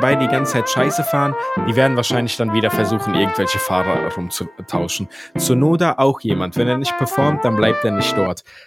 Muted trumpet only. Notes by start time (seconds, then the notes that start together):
0.02 D#5
0.12 E5
0.27 F5
0.38 D5
0.53 B4
0.65 C5
0.80 D5
0.91 F5
1.06 E5
1.17 D5
1.32 A#4
1.43 C5
1.58 A4
1.70 A#4
2.47 E4
2.63 F4
2.89 G4
3.00 G4
3.17 A4
3.43 C5
3.70 A#4
6.69 D#4
6.85 F4
7.11 G4
7.36 A4
7.47 C5
7.62 D5
7.88 E5